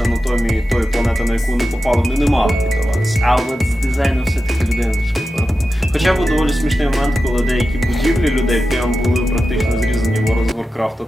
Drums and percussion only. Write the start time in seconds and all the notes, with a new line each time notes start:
0.05 kick, closed hi-hat
0.16 closed hi-hat
0.27 closed hi-hat
0.38 closed hi-hat
0.49 kick, closed hi-hat
0.71 kick, closed hi-hat
0.82 closed hi-hat
0.93 snare, clap, closed hi-hat
1.05 kick, closed hi-hat
1.16 closed hi-hat
1.27 closed hi-hat
1.38 open hi-hat
1.60 snare, clap, closed hi-hat
1.71 closed hi-hat
1.82 closed hi-hat
1.93 kick, closed hi-hat
2.05 closed hi-hat
2.16 closed hi-hat
2.27 kick, closed hi-hat
2.49 kick, closed hi-hat
2.60 closed hi-hat
2.71 closed hi-hat
2.82 closed hi-hat
2.94 closed hi-hat
3.05 closed hi-hat
3.16 closed hi-hat
3.38 snare, clap, closed hi-hat
3.49 closed hi-hat
3.60 kick, closed hi-hat
3.71 closed hi-hat
3.83 closed hi-hat
3.94 closed hi-hat
4.05 kick, closed hi-hat
4.27 kick, closed hi-hat
4.38 closed hi-hat
4.49 snare, clap, closed hi-hat
4.55 closed hi-hat
4.60 kick, closed hi-hat
4.66 closed hi-hat
4.71 closed hi-hat
4.82 closed hi-hat
4.94 closed hi-hat
5.16 snare, clap, closed hi-hat
5.27 closed hi-hat
5.38 kick, closed hi-hat
5.49 kick, closed hi-hat
5.60 closed hi-hat
5.72 closed hi-hat
5.83 kick, closed hi-hat
5.88 closed hi-hat
5.94 closed hi-hat
5.99 closed hi-hat
6.05 kick, closed hi-hat
6.16 closed hi-hat
6.27 closed hi-hat
6.38 closed hi-hat
6.49 closed hi-hat
6.60 closed hi-hat
6.71 closed hi-hat
6.94 snare, clap, closed hi-hat
7.04 closed hi-hat
7.16 kick, closed hi-hat
7.27 closed hi-hat
7.38 closed hi-hat
7.49 closed hi-hat
7.60 kick, closed hi-hat
7.83 kick, closed hi-hat
7.93 closed hi-hat
8.04 snare, clap, closed hi-hat
8.16 kick, closed hi-hat
8.27 closed hi-hat
8.38 closed hi-hat
8.49 open hi-hat
8.71 snare, clap, closed hi-hat
8.82 closed hi-hat
8.94 closed hi-hat
9.04 kick, closed hi-hat
9.16 closed hi-hat
9.27 closed hi-hat
9.38 kick, closed hi-hat
9.60 kick, closed hi-hat
9.71 closed hi-hat
9.82 closed hi-hat
9.94 closed hi-hat
10.05 closed hi-hat
10.16 closed hi-hat
10.27 closed hi-hat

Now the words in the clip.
анатомії тої планети, на яку вони попали, вони не мали піддаватися. А от з дизайном все-таки людина трішки перегнула. Хоча був доволі смішний момент, коли деякі будівлі людей прям були практично зрізані з Warcraft